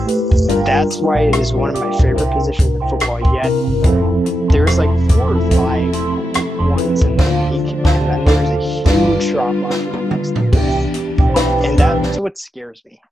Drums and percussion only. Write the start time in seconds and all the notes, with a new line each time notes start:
0.08 closed hi-hat
0.31 kick
0.49 closed hi-hat
0.91 closed hi-hat
1.33 cross-stick, closed hi-hat
1.75 closed hi-hat
1.99 kick
2.18 closed hi-hat
2.59 kick, closed hi-hat
3.00 cross-stick, closed hi-hat
3.25 kick
3.43 cross-stick, open hi-hat
3.84 kick, closed hi-hat
4.26 closed hi-hat
4.50 kick
4.67 cross-stick, closed hi-hat
5.09 kick, closed hi-hat
5.51 kick, closed hi-hat
5.93 closed hi-hat
6.34 cross-stick, closed hi-hat
6.78 closed hi-hat
7.02 kick
7.19 kick, snare, crash
7.85 kick, snare
8.27 kick, snare
8.86 kick, snare, crash
9.70 snare
9.93 high tom
10.11 mid tom
10.36 floor tom
10.53 kick, crash
10.94 closed hi-hat
11.18 kick
11.36 snare, closed hi-hat
11.78 kick, closed hi-hat
12.03 snare